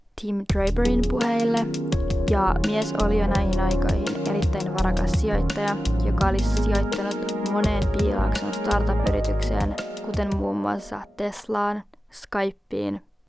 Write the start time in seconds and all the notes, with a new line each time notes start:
0.50 D#1 D#3 F#3 C#4 F4, kick, closed hi-hat
0.67 closed hi-hat
0.85 F#3 B3 C#4 F4 G#4, closed hi-hat
1.03 closed hi-hat
1.21 C#4 A#4, cross-stick, closed hi-hat
1.40 closed hi-hat
1.57 closed hi-hat
1.74 closed hi-hat
1.92 D#1 F4 C#5, kick, closed hi-hat
2.10 kick, closed hi-hat
2.28 kick, closed hi-hat
2.46 D#1
2.64 cross-stick, closed hi-hat
2.82 closed hi-hat
3.00 E1, closed hi-hat
3.28 C5
3.35 D#1 F#3 C#4 F4 C#5, kick, closed hi-hat
3.53 closed hi-hat
3.71 closed hi-hat
3.89 kick, closed hi-hat
4.06 C#4 A#4, cross-stick, closed hi-hat
4.26 closed hi-hat
4.42 kick, closed hi-hat
4.60 closed hi-hat
4.78 D#1, closed hi-hat
4.97 closed hi-hat
5.14 kick, closed hi-hat
5.32 D#1
5.50 cross-stick, closed hi-hat
5.68 closed hi-hat
5.85 A1, closed hi-hat
6.21 G#1 G#3 A#3 B3 F#4 G#4 A#4, kick, closed hi-hat
6.39 closed hi-hat
6.56 B3 G#4, closed hi-hat
6.75 closed hi-hat
6.92 D#4 A#4, cross-stick, closed hi-hat
7.11 closed hi-hat
7.29 closed hi-hat
7.46 closed hi-hat
7.63 G#1 F#4 C#5, kick, closed hi-hat
7.82 kick, closed hi-hat
7.99 A#3 B3 F#4, kick, closed hi-hat
8.18 G#1
8.35 cross-stick, closed hi-hat
8.53 closed hi-hat
8.71 A1, closed hi-hat
8.99 D5
9.06 G#1 F#4 D#5, kick, closed hi-hat
9.24 closed hi-hat
9.43 A#3 B3 F#4, closed hi-hat
9.61 kick, closed hi-hat
9.71 F5
9.78 F#4 D#5, cross-stick, closed hi-hat
9.97 closed hi-hat
10.14 kick, closed hi-hat
10.32 kick, closed hi-hat
11.22 A#3 B3 F#4